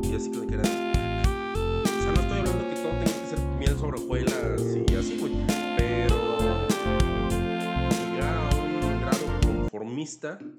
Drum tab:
CC |--------|--------|x-------|--------|
HH |xxxxxxxx|xxxxxxxx|-xxxxxxx|xxxxxxxx|
SD |--o---o-|--o---o-|--o---o-|--o---o-|
BD |---oo--o|----o---|o--oo--o|----o--o|